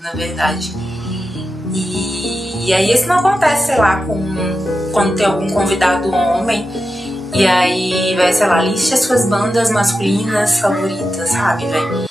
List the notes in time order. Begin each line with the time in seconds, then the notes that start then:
0.13 D#2
0.43 F#3
0.74 A#2
1.05 F#3
1.35 D#3
1.64 F#3
1.94 C#2
2.24 A#3
2.53 A#2
2.85 A#3 D#5
3.14 C#3 F#5
3.46 A#3 A#5
3.76 D#2 A#4 D#5
4.07 D#3
4.36 F#3 A#4 C#5
4.66 D#3 G#4 B4
4.96 F#3 F#4 A#4
5.26 D#3 F4 G#4
5.54 C#2 F#4 A#4
5.82 C#3 A#4 C#5
6.13 A#3 C#5 F#5
6.46 C#3
6.75 A#3
7.05 C#3
7.33 B2 B4 D#5
7.64 D#4
7.91 F#3 F#4 C#5
8.20 D#4 B4
8.24 G#4
8.51 F#3 F#4 A#4
8.83 D#4
9.11 A#2 F#4 A#4
9.44 A#3
9.74 A#2
10.05 D4
10.37 F4 F5
10.68 D4 D5
10.99 F#2 A#4 D#5
11.31 A#2
11.61 C#4 A#4 C#5
11.89 F#3 G#4 B4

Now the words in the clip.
na verdade. E, e aí isso não acontece, sei lá, com quando tem algum convidado homem. E aí vai, sei lá, liste as suas bandas masculinas favoritas, sabe, velho?